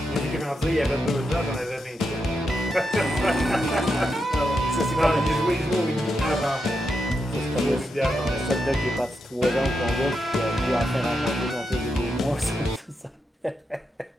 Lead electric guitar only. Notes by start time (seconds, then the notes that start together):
2.50 B5
2.72 A5
2.98 B5
3.22 A5
3.45 F#5
3.69 D5
3.91 F#5
4.13 B4
6.21 D5
6.43 F#5
6.68 A5
6.90 B5
8.05 D5
8.29 F#5
8.52 A5
8.75 B5
9.43 D#5 B5
9.65 D#5 B5
9.89 D#5 B5
10.13 B4 G#5
10.34 B4 G#5
10.58 B4 G#5
10.81 D#5 F#5
11.04 D#5 F#5
11.26 D#5 F#5
11.50 F#5